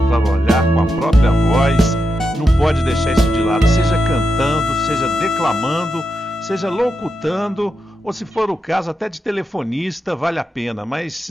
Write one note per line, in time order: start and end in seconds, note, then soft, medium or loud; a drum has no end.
0.00 0.48 C#2 medium
0.00 0.49 A3 soft
0.00 0.50 C#4 soft
0.00 0.49 E4 medium
0.00 0.49 A4 loud
0.00 0.47 C#5 loud
0.24 snare soft
0.48 0.85 E2 medium
0.48 0.87 E3 medium
0.48 0.88 A3 medium
0.48 0.87 C#4 medium
0.48 0.94 E4 medium
0.48 0.85 E4 medium
0.48 0.94 A4 medium
0.48 0.99 C#5 medium
0.48 0.94 C#5 loud
0.48 snare loud
0.48 hi-hat pedal medium
0.87 1.13 A3 soft
0.87 1.13 C#4 medium
0.87 1.13 E4 medium
0.87 muted fingered electric bass stroke soft
0.87 snare soft
1.00 snare soft
1.12 2.28 A1 medium
1.12 1.52 A2 medium
1.12 1.53 E3 medium
1.12 1.53 A3 medium
1.12 1.52 C#4 medium
1.12 1.50 E4 medium
1.12 2.16 E5 medium
1.12 kick loud
1.12 snare soft
1.51 1.78 A3 soft
1.51 1.79 C#4 soft
1.51 1.69 E4 medium
1.51 1.79 E4 medium
1.51 1.69 A4 medium
1.51 1.69 C#5 medium
1.51 snare soft
1.78 2.89 E3 medium
1.78 2.90 A3 medium
1.78 2.89 C#4 medium
1.78 2.26 E4 medium
1.78 2.87 E4 medium
1.78 2.27 A4 medium
1.78 2.27 C#5 medium
1.78 kick medium
1.78 snare loud
1.78 hi-hat pedal medium
2.19 2.32 F#5 medium
2.19 snare soft
2.33 snare soft
2.47 3.46 E1 medium
2.47 3.58 E5 medium
2.47 kick loud
2.47 snare soft
2.88 3.17 A3 soft
2.88 3.18 C#4 medium
2.88 3.17 E4 medium
2.88 snare soft
3.17 3.61 E3 medium
3.17 3.62 A3 medium
3.17 3.63 C#4 medium
3.17 3.58 E4 medium
3.17 3.63 E4 medium
3.17 3.61 A4 medium
3.17 3.62 C#5 medium
3.17 kick medium
3.17 snare loud
3.17 hi-hat pedal medium
3.59 8.40 A1 medium
3.59 8.41 A2 medium
3.59 8.45 E3 medium
3.59 8.38 E4 medium
3.59 8.41 A4 medium
3.59 7.71 E5 loud
3.59 8.41 E5 medium
3.59 kick loud
3.59 crash medium
3.65 8.47 A3 medium
3.65 8.48 C#4 medium
3.65 8.43 C#5 medium
3.70 8.49 E4 medium